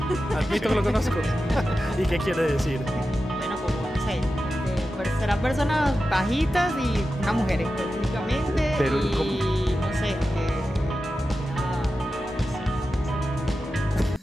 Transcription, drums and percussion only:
0.15 closed hi-hat
0.30 closed hi-hat
0.41 kick, snare, clap
0.69 closed hi-hat
0.84 closed hi-hat
0.95 kick, closed hi-hat
1.11 closed hi-hat
1.23 closed hi-hat
1.38 closed hi-hat
1.50 kick, snare, clap
1.65 closed hi-hat
1.77 kick, open hi-hat
1.93 closed hi-hat
2.04 kick, closed hi-hat
2.33 closed hi-hat
2.48 closed hi-hat
2.59 kick, snare, clap
2.76 closed hi-hat
2.87 closed hi-hat
3.02 closed hi-hat
3.14 kick, closed hi-hat
3.42 closed hi-hat
3.56 closed hi-hat
3.68 kick, snare, clap
3.83 closed hi-hat
3.95 kick, open hi-hat
4.11 closed hi-hat
4.23 kick, closed hi-hat
4.38 closed hi-hat
4.51 closed hi-hat
4.66 closed hi-hat
4.77 kick, snare, clap
4.93 closed hi-hat
5.05 closed hi-hat
5.20 closed hi-hat
5.31 kick, closed hi-hat
5.59 closed hi-hat
5.74 closed hi-hat
5.86 kick, snare, clap
6.14 open hi-hat
6.29 closed hi-hat
6.41 kick, closed hi-hat
6.57 snare
6.69 closed hi-hat
6.85 closed hi-hat
6.95 kick, snare, clap
7.12 closed hi-hat
7.23 closed hi-hat
7.38 closed hi-hat
7.49 kick, closed hi-hat
7.65 closed hi-hat
7.78 closed hi-hat
7.92 closed hi-hat
8.04 kick, snare, clap
8.31 kick, open hi-hat
8.46 closed hi-hat
8.57 kick, closed hi-hat
8.73 snare, closed hi-hat
8.86 closed hi-hat
9.01 closed hi-hat
9.13 kick, snare, clap
9.29 closed hi-hat
9.41 closed hi-hat
9.56 closed hi-hat
9.67 kick, closed hi-hat
9.82 closed hi-hat
9.95 closed hi-hat
10.10 closed hi-hat
10.21 kick, snare, clap
10.49 kick, open hi-hat
10.64 closed hi-hat
10.75 kick, closed hi-hat
11.04 closed hi-hat
11.19 closed hi-hat
11.30 kick, snare, clap
11.46 closed hi-hat
11.58 closed hi-hat
11.73 closed hi-hat
11.84 kick, closed hi-hat
12.00 closed hi-hat
12.13 closed hi-hat
12.27 closed hi-hat
12.39 kick, snare, clap
12.66 kick, open hi-hat
12.82 closed hi-hat
12.94 kick, closed hi-hat
13.09 closed hi-hat
13.22 closed hi-hat
13.37 closed hi-hat
13.48 kick, snare, clap
13.64 closed hi-hat
13.76 closed hi-hat
13.91 closed hi-hat
14.02 kick, snare

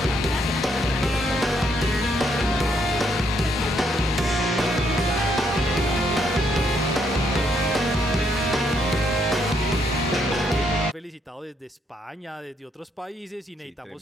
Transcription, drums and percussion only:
0.04 kick
0.24 kick, open hi-hat
0.63 snare, open hi-hat
0.83 kick
1.03 kick, open hi-hat
1.42 snare, open hi-hat
1.62 kick
1.81 kick, open hi-hat
2.20 snare, open hi-hat
2.41 kick
2.60 kick, open hi-hat
3.00 snare, open hi-hat
3.20 kick
3.38 kick, open hi-hat
3.78 snare, open hi-hat
3.99 kick
4.18 kick, crash
4.58 snare, open hi-hat
4.78 kick
4.98 kick, open hi-hat
5.38 snare, open hi-hat
5.57 kick
5.77 kick, open hi-hat
6.17 snare, open hi-hat
6.36 kick
6.56 kick, open hi-hat
6.96 snare, open hi-hat
7.16 kick
7.36 kick, open hi-hat
7.75 snare, open hi-hat
7.94 kick
8.14 kick, open hi-hat
8.53 snare, open hi-hat
8.73 kick
8.92 kick, open hi-hat
9.32 snare, open hi-hat
9.52 kick
9.72 kick, open hi-hat
10.12 snare
10.32 snare
10.52 kick, crash

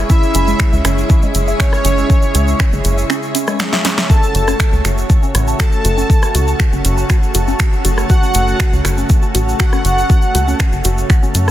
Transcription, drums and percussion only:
0.10 kick, shaker
0.23 shaker
0.35 closed hi-hat, shaker
0.48 shaker
0.59 finger snap, kick, shaker
0.73 shaker
0.85 finger snap, cross-stick, closed hi-hat, shaker
0.98 shaker
1.10 kick, shaker
1.22 shaker
1.35 closed hi-hat, shaker
1.48 shaker
1.60 finger snap, kick, shaker
1.73 cross-stick, shaker
1.85 closed hi-hat, shaker
1.98 shaker
2.10 kick, shaker
2.22 shaker
2.35 closed hi-hat, shaker
2.48 shaker
2.60 finger snap, kick, cross-stick, shaker
2.73 shaker
2.85 closed hi-hat, shaker
2.98 shaker
3.10 finger snap, shaker
3.23 shaker
3.35 closed hi-hat, shaker
3.47 cross-stick, shaker
3.60 finger snap, snare, shaker
3.73 snare, shaker
3.85 snare, closed hi-hat, shaker
3.98 snare, shaker
4.10 kick, shaker
4.23 shaker
4.35 closed hi-hat, shaker
4.48 cross-stick, shaker
4.60 finger snap, kick, shaker
4.73 shaker
4.85 finger snap, closed hi-hat, shaker
4.98 shaker
5.10 kick, shaker
5.23 shaker
5.35 cross-stick, closed hi-hat, shaker
5.47 shaker
5.60 finger snap, kick, shaker
5.72 shaker
5.85 closed hi-hat, shaker
5.98 shaker
6.10 kick, shaker
6.22 cross-stick, shaker
6.35 closed hi-hat, shaker
6.48 shaker
6.60 finger snap, kick, shaker
6.73 shaker
6.85 closed hi-hat, shaker
6.97 shaker
7.10 finger snap, kick, cross-stick, shaker
7.23 shaker
7.34 closed hi-hat, shaker
7.48 shaker
7.59 finger snap, kick, shaker
7.73 shaker
7.85 closed hi-hat, shaker
7.98 cross-stick, shaker
8.10 kick, shaker
8.23 shaker
8.34 closed hi-hat, shaker
8.48 shaker
8.60 finger snap, kick, shaker
8.73 shaker
8.85 finger snap, cross-stick, closed hi-hat, shaker
8.98 shaker
9.09 kick, shaker
9.22 shaker
9.35 closed hi-hat, shaker
9.49 shaker
9.59 finger snap, kick, shaker
9.73 cross-stick, shaker
9.85 closed hi-hat, shaker
9.98 shaker
10.10 kick, shaker
10.22 shaker
10.35 closed hi-hat, shaker
10.48 shaker
10.59 finger snap, kick, cross-stick, shaker
10.72 shaker
10.84 closed hi-hat, shaker
10.98 shaker
11.10 finger snap, kick, shaker
11.23 shaker
11.35 closed hi-hat, shaker
11.48 cross-stick

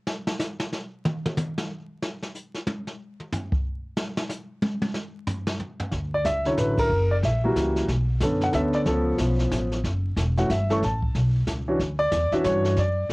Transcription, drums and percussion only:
0.07 snare
0.27 snare
0.39 snare, hi-hat pedal
0.60 snare
0.72 snare
1.05 mid tom
1.26 mid tom
1.37 hi-hat pedal, mid tom
1.58 snare
2.02 snare
2.22 snare
2.35 hi-hat pedal
2.54 snare
2.67 high tom
2.87 snare
3.20 mid tom
3.32 floor tom, hi-hat pedal
3.52 kick
3.97 snare
4.17 snare
4.29 snare, hi-hat pedal
4.62 high tom
4.82 high tom
4.94 snare
5.27 floor tom, hi-hat pedal
5.47 snare
5.60 floor tom
5.80 floor tom
5.92 brush sweep, kick, snare
6.25 kick, snare, hi-hat pedal
6.45 snare
6.57 kick, snare, hi-hat pedal
6.78 kick, ride
6.90 brush sweep
7.23 kick, snare
7.56 kick, snare, hi-hat pedal
7.76 snare
7.88 brush sweep, kick, snare
8.20 kick, snare, hi-hat pedal
8.41 snare
8.53 kick, snare, hi-hat pedal
8.73 snare
8.86 brush sweep, kick, snare
9.18 kick, snare, hi-hat pedal
9.39 snare
9.51 kick, snare, hi-hat pedal
9.72 snare
9.84 brush sweep, kick, snare
10.17 kick, snare, hi-hat pedal
10.38 snare
10.50 kick, snare, hi-hat pedal
10.70 snare
10.82 brush sweep, kick, snare
11.02 kick
11.15 kick, snare
11.47 kick, snare, hi-hat pedal
11.80 brush sweep, kick, snare
12.12 kick, snare, hi-hat pedal
12.32 snare
12.44 kick, snare, hi-hat pedal
12.65 snare
12.76 brush sweep, kick, snare
13.10 kick, snare

